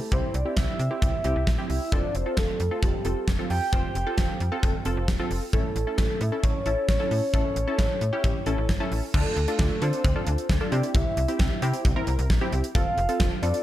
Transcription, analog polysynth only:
0.12 0.35 C4 medium
0.12 0.35 E4 medium
0.12 0.35 G4 medium
0.45 0.77 C4 medium
0.45 0.77 E4 medium
0.45 0.77 G4 medium
0.91 1.14 C4 medium
0.91 1.14 E4 medium
0.91 1.14 G4 medium
1.25 1.48 C4 medium
1.25 1.48 E4 medium
1.25 1.48 G4 loud
1.58 1.82 C4 medium
1.58 1.82 E4 medium
1.58 1.82 G4 medium
1.92 2.16 C4 medium
1.92 2.16 F4 medium
1.92 2.16 A4 medium
2.26 2.58 C4 medium
2.26 2.58 F4 medium
2.26 2.58 A4 medium
2.71 2.95 C4 medium
2.71 2.95 F4 medium
2.71 2.95 A4 medium
3.05 3.29 C4 medium
3.05 3.29 F4 medium
3.05 3.29 A4 medium
3.39 3.63 C4 medium
3.39 3.63 F4 medium
3.39 3.63 A4 medium
3.73 3.96 C4 medium
3.73 3.96 F4 medium
3.73 3.96 C5 medium
4.06 4.38 C4 medium
4.06 4.38 F4 medium
4.06 4.38 A4 loud
4.52 4.75 C4 medium
4.52 4.75 F4 medium
4.52 4.75 A4 loud
4.85 5.09 C4 medium
4.85 5.09 F4 medium
4.85 5.09 A4 loud
5.19 5.43 C4 medium
5.19 5.43 F4 medium
5.19 5.43 A4 loud
5.53 5.77 C#4 medium
5.53 5.77 E4 medium
5.53 5.77 A4 medium
5.87 6.19 C#4 medium
5.87 6.19 E4 medium
5.87 6.19 A4 medium
6.32 6.56 C#4 medium
6.32 6.56 E4 medium
6.32 6.56 A4 medium
6.66 6.90 C#4 medium
6.66 6.90 E4 medium
6.66 6.90 A4 medium
7.00 7.23 C#4 medium
7.00 7.23 E4 medium
7.00 7.23 A4 medium
7.34 7.57 C#4 medium
7.34 7.57 E4 medium
7.34 7.57 A4 medium
7.67 7.99 C#4 medium
7.67 7.99 E4 medium
7.67 7.99 A4 loud
8.13 8.36 C#4 medium
8.13 8.36 E4 medium
8.13 8.36 G4 loud
8.46 8.70 C#4 medium
8.46 8.70 E4 medium
8.46 8.70 A4 loud
8.80 9.04 C#4 medium
8.80 9.04 E4 medium
8.80 9.04 A4 loud
9.14 9.38 D4 medium
9.14 9.38 F4 medium
9.14 9.38 A4 medium
9.48 9.72 D4 medium
9.48 9.72 F4 medium
9.48 9.72 A4 medium
9.82 10.05 D4 medium
9.82 10.05 F4 medium
9.82 10.05 A4 medium
10.16 10.47 D4 medium
10.16 10.47 F4 medium
10.16 10.47 A4 medium
10.61 10.72 D4 medium
10.61 10.72 F4 medium
10.61 10.72 A4 medium
10.72 11.17 C4 medium
10.72 11.17 E4 medium
10.72 11.17 G4 medium
11.28 11.52 C4 medium
11.28 11.52 E4 medium
11.28 11.52 G4 medium
11.62 11.86 C4 loud
11.62 11.86 E4 medium
11.62 11.86 G4 loud
11.96 12.28 C4 medium
11.96 12.28 E4 medium
11.96 12.28 A#4 loud
12.41 12.65 C4 medium
12.41 12.65 E4 medium
12.41 12.65 G4 loud
12.75 12.99 C4 medium
12.75 12.99 F4 medium
12.75 12.99 A4 medium
13.09 13.32 C4 medium
13.09 13.32 F4 medium
13.09 13.32 A4 medium
13.43 13.62 C4 medium
13.43 13.62 F4 medium
13.43 13.62 A4 medium

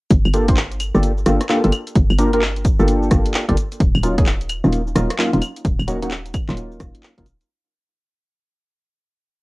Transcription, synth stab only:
0.34 0.46 A#3 medium
0.34 0.46 D4 medium
0.34 0.46 F4 medium
0.34 0.46 G4 medium
0.34 0.46 A4 loud
0.49 0.57 A#3 medium
0.49 0.57 D4 medium
0.49 0.57 F4 medium
0.49 0.57 G4 medium
0.49 0.57 C5 medium
0.95 1.12 A#3 medium
0.95 1.12 D4 medium
0.95 1.12 F4 medium
0.95 1.12 G4 medium
0.95 1.12 A4 medium
1.26 1.41 A#3 medium
1.26 1.41 D4 medium
1.26 1.41 F4 medium
1.26 1.41 G4 medium
1.26 1.41 A4 medium
1.49 1.62 A#3 loud
1.49 1.62 D4 medium
1.49 1.62 F4 medium
1.49 1.62 G4 medium
1.49 1.62 A4 loud
1.64 1.73 A#3 medium
1.64 1.73 D4 medium
1.64 1.73 F4 medium
1.64 1.73 G4 medium
1.64 1.73 A4 medium
2.18 2.31 A#3 loud
2.18 2.31 D4 medium
2.18 2.31 F4 medium
2.18 2.31 G4 medium
2.18 2.31 A#4 loud
2.33 2.42 A#3 medium
2.33 2.42 D4 medium
2.33 2.42 F4 medium
2.33 2.42 G4 medium
2.33 2.42 A#4 loud
2.79 3.45 A#3 medium
2.79 3.45 D4 medium
2.79 3.45 F4 medium
2.79 3.45 G4 medium
2.79 3.45 A4 loud
3.49 3.56 A#3 medium
3.49 3.56 D4 medium
3.49 3.56 F4 medium
3.49 3.56 G4 medium
3.49 3.56 A4 loud
4.03 4.16 F#3 medium
4.03 4.16 A#3 medium
4.03 4.16 C#4 medium
4.03 4.16 D#4 medium
4.03 4.16 F4 loud
4.18 4.27 F#3 medium
4.18 4.27 A#3 medium
4.18 4.27 C#4 medium
4.18 4.27 D#4 medium
4.18 4.27 G#4 medium
4.64 4.82 F#3 medium
4.64 4.82 A#3 medium
4.64 4.82 C#4 medium
4.64 4.82 D#4 medium
4.64 4.82 F4 medium
4.96 5.10 F#3 medium
4.96 5.10 A#3 medium
4.96 5.10 C#4 medium
4.96 5.10 D#4 medium
4.96 5.10 F4 medium
5.19 5.31 F#3 loud
5.19 5.31 A#3 medium
5.19 5.31 C#4 medium
5.19 5.31 D#4 medium
5.19 5.31 F4 loud
5.33 5.42 F#3 medium
5.33 5.42 A#3 medium
5.33 5.42 C#4 medium
5.33 5.42 D#4 medium
5.33 5.42 F4 medium
5.88 6.00 F#3 loud
5.88 6.00 A#3 medium
5.88 6.00 C#4 medium
5.88 6.00 D#4 medium
5.88 6.00 F#4 loud
6.02 6.11 F#3 medium
6.02 6.11 A#3 medium
6.02 6.11 C#4 medium
6.02 6.11 D#4 medium
6.02 6.11 F#4 loud
6.49 7.14 F#3 medium
6.49 7.14 A#3 medium
6.49 7.14 C#4 medium
6.49 7.14 D#4 medium
6.49 7.14 F4 loud
7.18 7.27 F#3 loud
7.18 7.27 A#3 medium
7.18 7.27 C#4 medium
7.18 7.27 D#4 medium
7.18 7.27 F4 loud

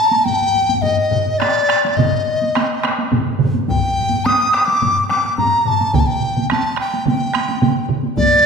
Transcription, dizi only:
0.00 0.26 A5 medium
0.24 0.83 G5 loud
0.82 1.40 D#5 medium
1.38 1.98 D5 medium
1.97 2.83 D#5 medium
3.69 4.27 G5 loud
4.25 4.56 D#6 medium
4.54 4.61 D6 medium
4.59 4.66 D#6 medium
4.65 5.09 D6 medium
5.09 5.36 D6 medium
5.38 5.61 A#5 medium
5.61 5.69 A#5 medium
5.67 5.96 A5 medium
5.94 6.01 G5 medium
5.99 6.08 A5 medium
6.06 6.50 G5 medium
6.51 6.76 A5 medium
6.80 7.05 G5 medium
7.08 7.86 G5 medium
8.17 8.46 D5 loud

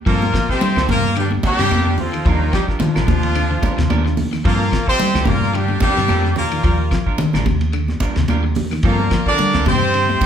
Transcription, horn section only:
0.05 0.46 A#3 medium
0.05 0.46 A#4 loud
0.49 0.86 C4 loud
0.49 0.86 C5 loud
0.89 1.14 A#3 loud
0.89 1.14 A#4 loud
1.18 1.30 G3 medium
1.18 1.30 G4 medium
1.44 1.95 G3 loud
1.44 1.95 G4 loud
1.99 2.24 F3 medium
1.99 2.24 F4 medium
2.27 2.53 D#3 medium
2.27 2.53 D#4 medium
2.53 2.65 G3 medium
2.53 2.65 G4 medium
2.81 4.14 F3 loud
2.81 4.14 F4 loud
4.46 4.85 A#3 medium
4.46 4.85 A#4 loud
4.86 5.24 C4 loud
4.86 5.24 C5 loud
5.25 5.53 A#3 medium
5.25 5.53 A#4 loud
5.54 5.80 G3 medium
5.54 5.80 G4 medium
5.81 6.32 G3 loud
5.81 6.32 G4 loud
6.37 7.15 A#3 medium
6.37 7.15 A#4 medium
8.85 9.24 A#3 medium
8.85 9.24 A#4 medium
9.27 9.64 D4 loud
9.27 9.64 D5 loud
9.67 10.25 C4 loud
9.67 10.25 C5 loud

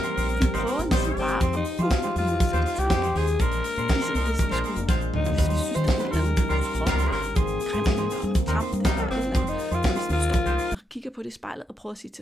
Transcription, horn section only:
0.54 0.62 G3 medium
0.54 0.62 D#4 medium
0.54 0.62 C5 medium
0.91 1.27 G3 medium
0.91 1.27 D#4 medium
0.91 1.27 C5 medium
2.52 2.60 G#3 medium
2.52 2.61 G4 medium
2.52 2.60 C5 medium
2.90 3.25 G#3 medium
2.90 3.25 G4 medium
2.90 3.25 C5 medium
4.51 4.59 G#3 medium
4.51 4.59 F4 medium
4.51 4.59 C5 medium
4.89 5.24 G#3 medium
4.89 5.24 F4 medium
4.89 5.24 C5 medium
6.50 6.58 G3 medium
6.50 6.58 F4 medium
6.50 6.58 A#4 medium
6.86 7.22 G3 medium
6.86 7.22 F4 medium
6.86 7.22 A#4 medium
8.48 8.56 G3 medium
8.48 8.56 D#4 medium
8.48 8.56 A#4 medium
8.85 9.21 G3 medium
8.85 9.20 D#4 medium
8.85 9.20 A#4 medium
10.46 10.54 G#3 medium
10.46 10.54 G4 medium
10.46 10.54 C5 medium

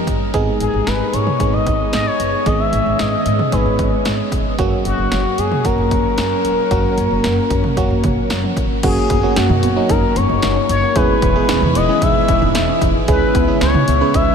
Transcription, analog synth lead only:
0.60 0.88 G#4 medium
0.87 1.15 B4 medium
1.13 1.55 C#5 loud
1.53 1.92 D#5 loud
1.93 2.08 D#5 loud
2.06 2.48 C#5 loud
2.46 2.61 D#5 loud
2.60 3.01 E5 loud
2.99 3.54 D#5 loud
3.53 4.06 B4 medium
4.85 5.40 F#4 loud
5.38 5.66 G#4 loud
5.65 8.30 A#4 loud
8.84 9.38 G#4 medium
9.37 9.91 F#4 medium
9.90 10.18 A#4 loud
10.16 10.69 C#5 loud
10.69 10.97 C#5 loud
10.96 11.77 B4 loud
11.75 12.04 D#5 loud
12.02 12.82 E5 loud
13.08 13.58 B4 medium
13.61 14.16 C#5 loud
14.14 14.35 E5 loud

